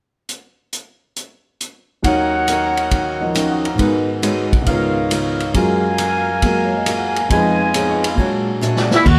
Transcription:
0.29 closed hi-hat medium
0.73 closed hi-hat medium
1.16 closed hi-hat medium
1.61 closed hi-hat medium
2.02 3.78 D#2 soft
2.02 3.19 D#3 soft
2.02 2.35 D#3 soft
2.02 3.80 F#3 soft
2.02 2.35 A#3 soft
2.02 2.36 C#4 soft
2.02 3.78 D#4 medium
2.02 2.36 F#4 medium
2.02 3.79 A#4 medium
2.02 3.79 C#5 medium
2.02 3.35 F5 soft
2.02 3.78 F#5 medium
2.02 kick soft
2.02 ride medium
2.07 3.81 C#5 medium
2.47 2.79 D#3 medium
2.47 2.79 A#3 medium
2.47 2.79 C#4 medium
2.47 2.79 F#4 medium
2.47 hi-hat pedal medium
2.47 ride medium
2.77 ride soft
2.91 3.22 D#3 soft
2.91 3.23 A#3 soft
2.91 3.23 C#4 soft
2.91 3.23 F#4 soft
2.91 kick soft
2.91 ride medium
3.21 3.76 D#3 soft
3.21 3.79 F3 soft
3.21 3.80 D#4 soft
3.21 3.80 A#4 soft
3.21 3.44 D#5 soft
3.21 3.44 A#5 soft
3.35 3.66 D#3 medium
3.35 3.66 A#3 medium
3.35 3.67 C#4 medium
3.35 3.67 F#4 medium
3.35 3.64 F5 soft
3.35 3.63 C#6 soft
3.35 hi-hat pedal medium
3.35 ride medium
3.50 3.73 F#5 soft
3.50 3.73 D#6 soft
3.65 3.87 F5 soft
3.65 3.88 A#5 soft
3.65 ride soft
3.75 4.63 G#2 soft
3.75 4.65 D#3 soft
3.75 4.10 G#3 soft
3.79 4.67 B3 soft
3.79 4.10 D#4 soft
3.79 4.65 D#4 medium
3.79 4.11 F#4 soft
3.79 4.69 F#4 soft
3.79 4.67 G#4 medium
3.79 4.11 B4 medium
3.79 4.67 F#5 medium
3.79 kick soft
3.79 ride soft
3.86 4.70 A#4 soft
4.22 4.54 G#3 medium
4.22 4.54 D#4 medium
4.22 4.54 F#4 medium
4.22 4.55 B4 medium
4.22 4.58 C#5 soft
4.22 hi-hat pedal soft
4.22 ride medium
4.46 4.76 B4 soft
4.53 kick medium
4.53 ride soft
4.62 5.52 C#2 soft
4.62 5.53 G#2 soft
4.66 4.98 C#3 soft
4.66 5.54 D#3 soft
4.66 4.98 B3 soft
4.66 5.55 B3 soft
4.66 5.54 D#4 medium
4.66 4.98 F4 soft
4.66 5.54 A#4 medium
4.66 4.99 A#4 soft
4.66 5.54 C#5 medium
4.66 5.54 F5 medium
4.66 kick soft
4.66 ride medium
4.70 5.56 F4 soft
4.70 5.57 A#4 medium
5.10 5.42 C#3 medium
5.10 5.42 B3 medium
5.10 5.42 F4 medium
5.10 5.42 A#4 medium
5.10 hi-hat pedal soft
5.10 ride medium
5.40 ride soft
5.54 7.30 F#2 soft
5.54 5.86 F#3 soft
5.54 7.30 F#3 soft
5.54 6.42 G#3 soft
5.54 5.86 A#3 medium
5.54 5.86 F4 soft
5.54 7.32 F4 soft
5.54 5.87 G#4 medium
5.54 7.30 A#4 medium
5.54 7.30 F5 medium
5.54 7.30 G#5 medium
5.54 kick soft
5.54 ride medium
5.58 6.44 A#4 medium
5.98 6.30 F#3 medium
5.98 6.30 A#3 medium
5.98 6.30 F4 medium
5.98 6.31 G#4 medium
5.98 hi-hat pedal soft
5.98 ride medium
6.42 6.73 F#3 soft
6.42 7.29 G#3 soft
6.42 6.74 A#3 soft
6.42 7.31 A#3 soft
6.42 6.74 F4 soft
6.42 7.31 F#4 soft
6.42 6.75 G#4 medium
6.42 7.32 A#4 soft
6.42 kick soft
6.42 ride medium
6.65 6.78 C#5 soft
6.77 6.91 D#5 soft
6.86 7.17 F#3 medium
6.86 7.17 A#3 medium
6.86 7.18 F4 medium
6.86 7.18 G#4 medium
6.86 7.08 F5 soft
6.86 hi-hat pedal medium
6.86 ride medium
6.98 7.17 F#5 soft
7.08 7.22 G#5 soft
7.16 ride soft
7.20 7.35 A#5 soft
7.29 8.17 F2 medium
7.29 8.18 F3 soft
7.29 7.62 F3 medium
7.29 8.16 G#3 soft
7.29 7.62 B3 medium
7.29 8.19 D#4 medium
7.29 7.62 D#4 medium
7.29 8.18 F4 medium
7.29 8.18 B4 medium
7.29 8.18 D#5 medium
7.29 8.17 G#5 medium
7.29 kick soft
7.29 ride medium
7.33 7.63 G#4 medium
7.33 8.20 B4 medium
7.74 8.05 F3 medium
7.74 8.06 B3 medium
7.74 8.06 D#4 medium
7.74 8.06 G#4 medium
7.74 8.02 C#5 soft
7.74 8.02 D#6 soft
7.74 hi-hat pedal medium
7.74 ride medium
7.89 8.12 D#5 soft
7.89 8.12 C#6 soft
8.03 8.26 F5 soft
8.03 8.26 B5 soft
8.03 ride medium
8.15 9.04 A#2 soft
8.15 8.49 A#2 soft
8.15 9.05 F#3 soft
8.15 9.05 G#3 soft
8.15 8.49 G#3 soft
8.15 9.06 F#4 medium
8.15 9.06 A#4 medium
8.15 9.06 G#5 medium
8.15 kick soft
8.19 9.06 D4 soft
8.19 8.50 D4 medium
8.19 8.50 F#4 soft
8.19 9.07 C#5 soft
8.61 8.93 A#2 medium
8.61 8.93 G#3 medium
8.61 8.94 D4 medium
8.61 8.94 F#4 medium
8.61 8.96 E5 soft
8.61 hi-hat pedal medium
8.77 snare soft
8.85 9.15 D5 soft
8.91 9.06 E4 medium
8.91 snare medium
9.06 9.19 D#2 medium
9.06 9.19 D#3 soft
9.06 9.19 A#3 soft
9.06 9.19 C#4 medium
9.06 9.19 F#4 medium
9.06 kick medium
9.06 crash medium

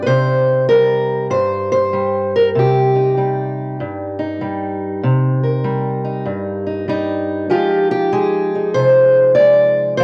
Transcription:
0.00 2.12 D#4 soft
0.00 0.07 B4 medium
0.06 1.31 C3 medium
0.06 0.68 C5 loud
0.69 1.93 G3 medium
0.69 1.30 A#4 medium
1.30 2.55 G2 medium
1.30 1.71 C5 medium
1.72 2.34 C5 loud
1.93 3.17 G3 medium
2.36 2.48 A#4 medium
2.55 3.80 C3 medium
2.55 4.21 G4 medium
2.95 4.18 D#4 soft
3.17 4.40 G3 medium
3.80 5.04 G2 medium
4.19 6.04 D#4 soft
4.41 5.01 G3 medium
5.03 6.28 C3 medium
5.43 7.49 A#4 soft
5.64 6.87 G3 medium
6.04 6.66 D#4 soft
6.25 7.51 G2 medium
6.67 6.89 D#4 soft
6.88 7.48 G3 medium
6.88 7.50 D#4 medium
7.50 9.96 F3 medium
7.50 8.12 G#3 medium
7.50 8.55 D#4 medium
7.50 8.12 F4 medium
7.50 7.90 G4 loud
7.91 8.74 G4 medium
8.13 9.37 G#3 medium
8.13 9.37 G#4 medium
8.55 10.03 D#4 soft
8.74 9.96 C3 medium
8.74 9.34 C5 loud
9.35 9.97 G#3 medium
9.35 9.97 D5 loud
9.97 10.04 F3 medium
9.97 10.04 C5 loud

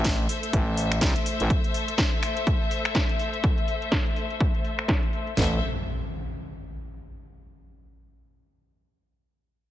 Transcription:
0.00 0.28 A1 loud
0.00 5.33 A3 medium
0.00 5.33 A4 medium
0.00 5.33 C5 medium
0.00 5.33 E5 medium
0.04 kick loud
0.04 snare loud
0.04 closed hi-hat medium
0.29 open hi-hat loud
0.43 closed hi-hat medium
0.53 1.00 A1 loud
0.53 kick loud
0.53 closed hi-hat medium
0.77 open hi-hat loud
0.92 finger snap medium
0.92 closed hi-hat medium
1.01 1.14 C2 loud
1.01 kick loud
1.01 snare loud
1.01 closed hi-hat medium
1.16 closed hi-hat soft
1.26 open hi-hat loud
1.40 1.48 A1 loud
1.40 closed hi-hat medium
1.50 kick loud
1.50 closed hi-hat medium
1.64 closed hi-hat soft
1.74 open hi-hat loud
1.88 closed hi-hat medium
1.98 kick loud
1.98 snare loud
1.98 closed hi-hat medium
2.23 finger snap medium
2.23 open hi-hat loud
2.37 closed hi-hat soft
2.47 kick loud
2.47 closed hi-hat medium
2.71 open hi-hat loud
2.85 finger snap medium
2.85 closed hi-hat medium
2.95 kick loud
2.95 snare loud
2.95 closed hi-hat medium
3.09 closed hi-hat soft
3.19 open hi-hat loud
3.34 closed hi-hat soft
3.44 kick loud
3.44 closed hi-hat medium
3.58 closed hi-hat soft
3.68 open hi-hat loud
3.82 closed hi-hat medium
3.92 kick loud
3.92 snare loud
3.92 closed hi-hat medium
4.06 closed hi-hat soft
4.16 open hi-hat loud
4.30 closed hi-hat medium
4.40 kick loud
4.40 closed hi-hat medium
4.55 closed hi-hat soft
4.65 open hi-hat loud
4.79 finger snap medium
4.79 closed hi-hat soft
4.88 kick loud
4.88 snare loud
5.03 closed hi-hat soft
5.13 open hi-hat loud
5.27 closed hi-hat medium
5.37 5.60 A1 loud
5.37 5.60 A3 medium
5.37 5.60 A4 medium
5.37 5.60 C5 medium
5.37 5.60 E5 medium
5.37 snare loud
5.37 floor tom loud
5.37 impact medium

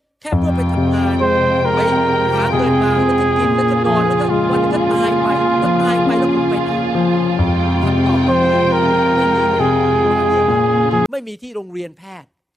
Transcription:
0.32 3.37 F2 medium
0.32 3.38 C3 medium
0.32 3.39 G#3 medium
0.32 11.06 F4 medium
0.32 3.39 G5 medium
0.77 2.49 C3 soft
1.21 2.94 G#3 soft
1.21 1.67 C5 medium
1.65 2.51 A#4 medium
2.52 3.39 C3 soft
2.52 3.81 G#4 medium
2.97 3.40 C4 soft
3.42 6.91 A#2 medium
3.42 7.35 C#3 medium
3.42 7.35 A#3 soft
3.42 7.35 G#4 medium
3.85 5.58 F3 soft
3.85 4.31 G#4 medium
4.29 6.03 G#3 soft
4.29 4.72 F4 medium
4.72 6.90 F4 medium
5.62 6.93 F3 soft
6.06 7.35 C#4 soft
6.95 7.38 F3 medium
7.39 10.44 F2 medium
7.39 10.45 C3 medium
7.39 10.45 G#3 medium
7.39 10.45 G5 medium
7.83 9.55 C3 soft
8.27 10.00 F3 soft
8.27 8.74 C5 medium
8.73 9.61 A#4 medium
9.59 10.45 C3 soft
9.59 10.91 G#4 medium
10.04 10.46 G#3 soft
10.47 11.06 A#2 medium
10.47 11.06 C#3 medium
10.47 11.06 A#3 medium
10.47 11.06 G#4 medium
10.92 11.06 F3 soft
10.92 11.06 G#4 medium

